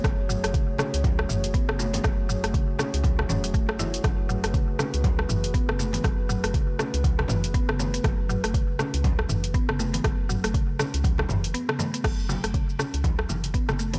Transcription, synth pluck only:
X:1
M:4/4
L:1/16
Q:"Swing 16ths" 1/4=120
K:F#m
V:1 name="Synth pluck" clef=bass
F, z F, A, C, z C z F, z E, z B, C, A, B, | F, z F, A, C, z C z F, z C F, A, z E z | F, z F, A, C, z C z F, z E, z B, C, A, B, | F, z F, A, C, z C z F, z E, z B, C, A, B, |
F, z F, A, C, z C z F, z E, z B, C, A, B, | F, z F, A, C, z C z F, z E, z B, C, A, B, | F, z F, A, C, z C z F, z E, z B, C, A, B, |]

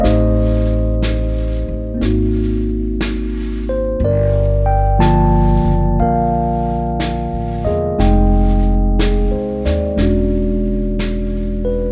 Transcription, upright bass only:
X:1
M:4/4
L:1/8
Q:"Swing" 1/4=60
K:Gm
V:1 name="Upright bass" clef=bass
A,,,3 A,,, _A,,,4 | G,,,3 _G,,, B,,,2- (3B,,, A,,, =E,,, | F,,,2- (3F,,, C,, E,, =E,,,4 |]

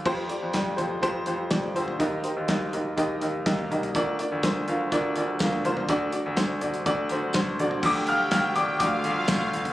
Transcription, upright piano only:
X:1
M:4/4
L:1/8
Q:1/4=124
K:Dphr
V:1 name="Upright piano"
[FGAc] [FGAd] [FGAd] [FGAc] [FGAc] [FGAc] [FGAd] [FGAc] | [EGBe] [EGBc] [EGBe] [EGBe] [EGBe] [EGBe] [EGBe] [EGBe] | [DFBd] [DFBd] [DFBc] [DFBf] [DFBd] [DFBd] [DFBf] [DFBc] | [D^FAd] [DFAd] [DFAc] [DFAd] [DFAd] [DFAc] [DFAc] [DFAd] |
[dd'] [ff'] [ff'] [dd'] [dd']3 z |]
V:2 name="Upright piano" clef=bass
z8 | E,3 z4 z | D,3 z4 z | D,3 z4 z |
[D,F,A,] z3 [D,F,A,] z3 |]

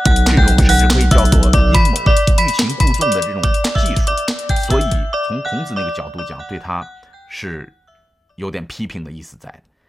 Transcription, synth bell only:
X:1
M:4/4
L:1/16
Q:1/4=142
K:G
V:1 name="Synth bell"
[ff']3 [gg'] z2 [ff']4 [ee']4 [dd']2 | [bb']3 [dd'] z2 [bb']2 z2 [bb']2 [dd']4 | [dd']3 [ee'] z2 [dd']4 [gg']2 [ee']4 | [dd']3 [ff'] z2 [dd']2 z2 [dd']2 [ff']4 |
[ff']3 [gg'] z2 [ff']4 [ee']4 [dd']2 |]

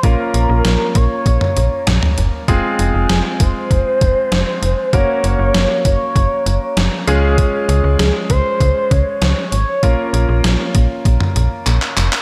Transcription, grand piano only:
X:1
M:4/4
L:1/8
Q:1/4=98
K:Bbm
V:1 name="Grand piano"
[B,DFB]8 | [A,CFA]8 | [B,DGB]6- [B,DGB] [A,DFA]- | [A,DFA]6- [A,DFA] z |
[B,DFB]8 |]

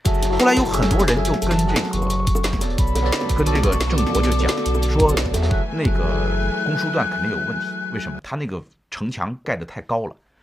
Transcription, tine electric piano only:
X:1
M:4/4
L:1/16
Q:1/4=176
K:F#m
V:1 name="Tine electric piano"
[F,FGAe]3 [F,EFAe]4- [F,EFAe] [F,FGAe]2 [F,FGAe] z2 [F,FGAe]3- | [F,FGAe]3 [F,FGAf]8- [F,FGAf]3 [B,FAcd]2- | [B,FAcd]3 [B,FAcd]4- [B,FAcd] [B,FAcd]2 [B,FAcd] z2 [B,FABd]3- | [B,FABd]3 [B,FABd]8 [B,FAcd]3 [F,FGAe]2 |
[F,FGAe] z3 [F,FGAe]12- | [F,FGAe]16 |]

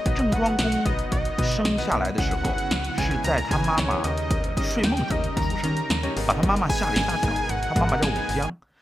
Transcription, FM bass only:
X:1
M:4/4
L:1/8
Q:1/4=113
K:C#dor
V:1 name="FM bass" clef=bass
B,,,2 B,,, B,,, B,,, B,, B,,, B,,, | C,,2 C,, C,, C,, C, C,, D,,- | D,,2 D,, D,, D,, D, D,, G,,,- | G,,,2 G,,, G,,, G,,, G,, G,,, G,,, |]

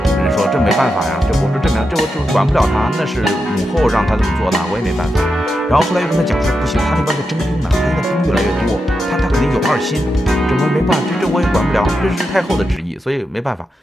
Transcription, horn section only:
X:1
M:4/4
L:1/16
Q:"Swing 16ths" 1/4=94
K:Dbmix
V:1 name="Horn section"
[A,,G,D]12- [A,,G,D]2 z2 | [C,A,F]3 z2 [C,A,E] z [E,CG] [F,DF]2 [C,A,E]2 z4 | [=B,,=A,=D]3 z2 [_D,A,_D] z [B,,A,=E] [B,,A,=D]2 [B,,A,E]2 z4 | [C,A,F]3 z2 [C,A,E] z [E,CG] [F,DF]2 [C,A,E]2 z4 |
[C,A,E]3 z2 [A,,G,D] z [F,DF] [C,A,E]2 [F,DF]2 z4 |]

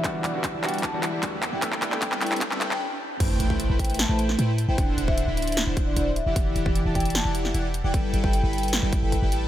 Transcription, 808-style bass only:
X:1
M:4/4
L:1/16
Q:1/4=152
K:G
V:1 name="808-style bass" clef=bass
E,,,2 E,,,3 E,,,4 E,,,3 E,,3 E,, | G,,,2 G,,,3 G,,,4 G,,,2 G,,, z4 | A,,,2 A,,,3 A,,,4 A,,,3 A,,3 A,,, | z2 D,,,3 D,,,4 D,,,3 D,,,3 E,,, |
E,,,2 E,,,3 E,,,4 E,,,3 E,,,3 E,,, | G,,,2 G,,,3 G,,,4 G,,,2 G,,,2 G,,, A,,,2 |]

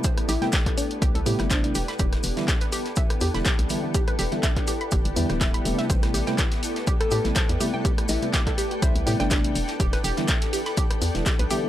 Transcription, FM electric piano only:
X:1
M:4/4
L:1/16
Q:"Swing 16ths" 1/4=123
K:Am
V:1 name="FM electric piano" clef=bass
z3 [C,G,A,B,E] z6 [C,G,A,B,E] [C,G,A,B,E]3 z2 | z3 [D,E,G,B,E] z6 z [D,E,G,B,E] z2 [D,E,G,B,E] [D,E,G,B,E] | z3 [D,E,G,B,E] z6 [D,E,G,B,E] [D,E,G,B,E]3 [C,G,A,B,E]2- | [C,G,A,B,E]3 [C,G,A,B,E] z6 z [C,G,A,B,E] z2 [C,G,A,B,E] [C,G,A,B,E] |
z3 [C,G,A,B,E] z6 [C,G,A,B,E] [C,G,A,B,E]3 z2 | z3 [D,E,G,B,E] z6 z [D,E,G,B,E] z2 [D,E,G,B,E] [D,E,G,B,E] |]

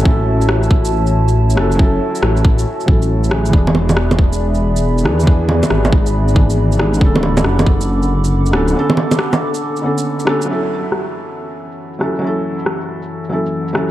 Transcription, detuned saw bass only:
X:1
M:4/4
L:1/8
Q:"Swing 16ths" 1/4=138
K:F#m
V:1 name="Detuned saw bass" clef=bass
A,,,2 A,,,4- A,,, F,,,- | F,,, z A,,,2 z A,,,3 | E,,,6- E,,, E,,- | E,, z G,,,6 |
D,,,2 F,,,4- F,,, D,,, | z8 | z8 | z8 |]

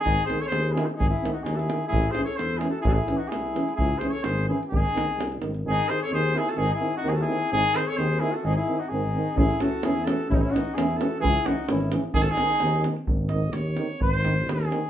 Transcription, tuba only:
X:1
M:2/4
L:1/8
Q:"Swing 16ths" 1/4=129
K:none
V:1 name="Tuba" clef=bass
^G,,, z ^D,,2 | ^G,,, z ^D,,2 | A,,, z E,,2 | A,,, z ^B,,,2 |
^C,, z ^G,,,2 | ^G,,, z ^B,,, G,,, | ^G,,, z ^D,,2 | ^G,,, z ^D,,2 |
^G,,, z ^D,,2 | ^G,,, z G,,,2 | A,,, z E,,2 | A,,, z E,,2 |
^C,, z ^G,,,2 | ^G,,, z ^D,,2 | ^G,,,2 ^D,,2 | ^G,,,2 ^D,,2 |]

